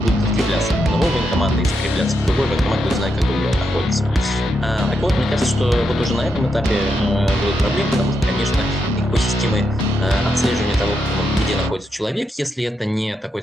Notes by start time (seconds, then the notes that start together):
0.05 G#1 C#2 G#2, kick
0.10 C#2
0.25 C#2 G#2
0.36 A2 E3 A3, snare, china
0.41 A1 A2 E3 A3
0.57 C#5
0.70 D#1 A2 E3 E5, kick
0.86 A2 E3 A5, kick
1.02 E1 E2 B2 E3 B5, kick, snare
1.33 B1 E2 B2, mid tom
1.49 E2 B2, floor tom
1.65 C#1 C#2 G#2 C#3, kick, crash, china
1.98 C#1 C#2 G#2
2.28 D#1 D#2 A#2 D#3, kick, china
2.59 C#1 C#2 G#2 C#3, kick
2.90 C#1 C#2 G#2, snare, china
3.22 B1 B2 F#3 B3, kick
3.53 F#1 F#2 C#3 F#3, kick, china
3.84 C#1 C#2 G#2
4.16 B1 B2 F#3 B3, kick, china
4.48 C#1 C#2 G#2
4.78 C#1 C#2 G#2, china
5.10 C#1 C#2 G#2 C#3, kick
5.41 C#1 C#2 G#2, snare, china
5.72 E1 E2 B2 E3, kick
6.03 C#1 C#2 G#2, china
6.35 C#1 C#2 G#2
6.66 C#1 C#2 G#2 C#3, kick, china
6.97 C#1 C#2 G#2
7.28 D#1 D#2 A#2 D#3, kick, china
7.60 C#1 C#2 G#2 C#3, kick
7.91 C#1 C#2 G#2, snare, china
8.22 B1 B2 F#3 B3, kick
8.54 F#1 F#2 C#3 F#3, kick, china
8.85 C#1 C#2 G#2
9.15 B1 B2 F#3 B3, kick, china
9.48 C#1 C#2 G#2
9.79 C#1 C#2 G#2, china
10.11 E1 E2 B2 E3, kick
10.43 snare, china
10.73 C#1 C#2 G#2 C#3, kick
11.06 china
11.37 C#1 C#2 G#2 C#3, kick, crash